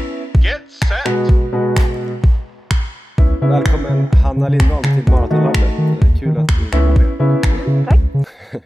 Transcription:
Already playing: B3 C#4 E4
0.35 kick
0.82 finger snap, kick
1.05 B2 G#3 B3 F#4, finger snap
1.29 kick
1.53 B2 G#3 B3 F#4
1.76 finger snap, kick
2.24 kick
2.71 finger snap, kick
3.18 C#2 B3 C#4 E4, kick
3.41 C#3 B3 C#4 E4
3.66 G#1, finger snap, kick
3.89 C#3
4.13 C#2, kick
4.36 C#3
4.48 C#3
4.60 C#2, finger snap, kick
4.84 C#3, finger snap
5.07 D#2 A3 D#4 F#4, kick
5.30 D#3 A3 D#4 F#4
5.54 A1, finger snap, kick
5.78 D#3
6.02 D#2, kick
6.25 D#3
6.37 D#3
6.49 D#2, finger snap, kick
6.72 C#2 B3 C#4 E4, finger snap
6.96 kick
7.19 C#3 B3 C#4 E4
7.43 G#1, finger snap, kick
7.67 C#3
7.91 C#2, kick
8.14 C#3

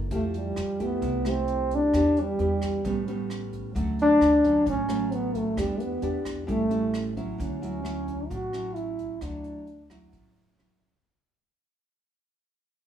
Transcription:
0.11 F2 F3 A3 E4 G4, kick, closed hi-hat
0.34 G3, closed hi-hat
0.56 F2, cross-stick, closed hi-hat
0.79 A3 B3 E4 G4, kick, closed hi-hat
1.02 C2 C3, kick, closed hi-hat
1.25 A3 E4 G4, cross-stick, closed hi-hat
1.29 C4
1.48 closed hi-hat
1.71 kick, closed hi-hat
1.75 D4
1.94 E2 E3 B3 D4 G4, kick, cross-stick, closed hi-hat
2.17 G3, closed hi-hat
2.39 E2 B3 D4 G4, closed hi-hat
2.62 kick, cross-stick, closed hi-hat
2.84 A1 A2 G3 B3 C#4, kick, closed hi-hat
3.08 G3 B3 C#4, closed hi-hat
3.30 cross-stick, closed hi-hat
3.53 kick, closed hi-hat
3.75 D2 D3 F#3 A3 C#4, kick, closed hi-hat
3.99 D4, closed hi-hat
4.21 D2, cross-stick, closed hi-hat
4.44 F#3 A3 C#4, kick, closed hi-hat
4.66 A1 A2 C#4, kick, closed hi-hat
4.89 F#3 A3 C#4, cross-stick, closed hi-hat
5.12 B3, closed hi-hat
5.35 A3, kick, closed hi-hat
5.57 E2 E3 G3 B3 D4 G4, kick, cross-stick, closed hi-hat
5.80 B3, closed hi-hat
6.02 E2 B3 D4 G4, closed hi-hat
6.25 kick, cross-stick, closed hi-hat
6.47 A1 A2 G3 A3 C#4 E4, kick, closed hi-hat
6.69 G3 C#4 E4, closed hi-hat
6.94 cross-stick, closed hi-hat
7.17 F#3 C#4 E4, kick, closed hi-hat
7.38 D2 D3 C#4, kick, closed hi-hat
7.62 F#3 C#4 E4, closed hi-hat
7.83 F#3 C#4 E4, cross-stick, closed hi-hat
8.08 kick, closed hi-hat
8.30 A1 A2 F#4, kick, closed hi-hat
8.53 F#3 C#4 E4, cross-stick, closed hi-hat
8.75 E4, closed hi-hat
8.99 kick, closed hi-hat
9.21 D2 D3 F#3 D4 E4, kick, cross-stick, closed hi-hat
9.44 closed hi-hat
9.67 closed hi-hat
9.90 F#3 C#4 E4, kick, cross-stick, closed hi-hat
10.13 A1 A2, kick, closed hi-hat
10.36 closed hi-hat
10.58 F#3 C#4 E4, cross-stick, closed hi-hat
10.81 kick, closed hi-hat

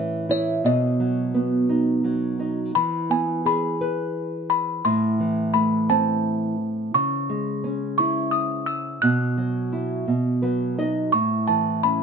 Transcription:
Already playing: A2 E3 C#4 E4 C#5
0.29 E4 C#5
0.64 B2 D#5
1.00 F#3
1.34 B3
1.69 D#4
2.04 F#3
2.39 D#4
2.75 E3 B5
3.09 B3 G#5
3.45 G#4 B5
3.81 B4
4.50 B5
4.85 A2 C6
5.20 E3
5.54 A3 B5
5.90 C4 A5
6.94 C#3 C#6
7.29 G#3
7.64 C#4
7.98 E4 C#6
8.31 D#6
8.66 E6
9.02 B2 F#6
9.37 F#3
9.72 E4
10.08 B2
10.42 F#3 B4
10.78 D#4 D#5
11.12 A2 C#6
11.48 E3 A5
11.83 C#4 B5

